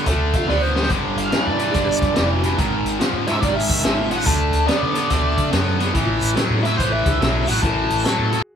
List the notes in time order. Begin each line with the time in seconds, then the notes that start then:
0.06 D2 D3 A3, kick, closed hi-hat
0.33 D3 F5, kick, closed hi-hat
0.48 D2 D3 B3 D5, snare
0.62 C5
0.76 D3 B3, snare
0.83 snare
0.89 G1 G2 D3, kick, closed hi-hat
1.18 G1 F5, closed hi-hat
1.32 G2 E3, snare, closed hi-hat
1.47 G2 D5
1.58 G2 E3, closed hi-hat
1.74 G1 G2 D3, kick, closed hi-hat
2.02 G2, kick, closed hi-hat
2.15 F1 G2 E3, snare, closed hi-hat
2.43 G2 E3, closed hi-hat
2.58 G#1 G#2 D#3, kick, closed hi-hat
2.85 G#1, closed hi-hat
3.00 G#2 F3, snare, closed hi-hat
3.13 G#2
3.27 G#2 F3 E5, closed hi-hat
3.41 G#1 G#2 D#3 D5, kick, closed hi-hat
3.55 E5
3.69 G#2, kick, closed hi-hat
3.84 G#1 G#2 F3, snare, closed hi-hat
4.11 G#2 F3 F#5, closed hi-hat
4.26 D2 D3 A3 A5, kick, closed hi-hat
4.53 D2, closed hi-hat
4.67 D3 B3 D5, snare, closed hi-hat
4.83 D3
4.94 D3 B3, closed hi-hat
5.10 D2 D3 A3, kick, closed hi-hat
5.38 D3, kick, closed hi-hat
5.52 F#2 D3 B3, snare, closed hi-hat
5.68 snare
5.78 D3 B3, snare, closed hi-hat
5.94 A1 A2 E3, kick, closed hi-hat
6.21 A1, closed hi-hat
6.36 A2 F#3, snare, closed hi-hat
6.50 A2
6.63 A2 F#3 E5, closed hi-hat
6.76 A1 A2 E3 C5, kick, closed hi-hat
6.92 E5
7.06 C#2, kick, closed hi-hat
7.20 B1 A2 F#3, snare, closed hi-hat
7.47 A1 A2 F#3 F#5, closed hi-hat
7.62 A1 A2 E3 A5, kick, closed hi-hat
7.90 A1, closed hi-hat
8.04 A2 F#3 A4, snare, closed hi-hat
8.19 A2
8.31 A2 F#3, closed hi-hat